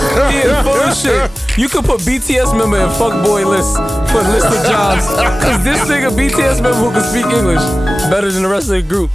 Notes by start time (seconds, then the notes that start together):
0.01 C#3 C#4 G#4 C#5 C#6
0.43 G#2
0.85 C#2
2.44 C#2 C#5 G#5 C#6
2.78 E3 C#4 G#4 E5 C#6 E6
3.11 E3 C#4 G#4 E5 C#6 E6
3.44 G#2 C#5 G#5 C#6
3.75 E3 C#4 G#4 E5 C#6 E6
4.09 E3 C#4 G#4 G#5 G#6
4.25 F#5 F#6
4.41 C#2 E5 E6
4.72 F#3 D#4 A4 D#5 A5 D#6
5.07 F#3 D#4 A4 C#5 C#6
5.25 F#5 D#6 F#6
5.41 C#2
5.74 F#3 D#4 A4
6.04 F#3 D#4 A4
6.33 C2 D#5 C6 D#6
6.64 F#3 D#4 A4 F#5 D#6 F#6
6.94 F#3 D#4 A4 F#5 D#6 F#6
7.23 C3 D#5 C6 D#6
7.55 F#3 D#4 A4 F#5 D#6 F#6
7.87 F#3 D#4 A4 G#5 G#6
8.02 F#5 F#6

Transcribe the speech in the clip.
he is full of shit. You could put BTS member in fuckboy list for list of jobs because this nigga BTS member who can speak English better than the rest of the group.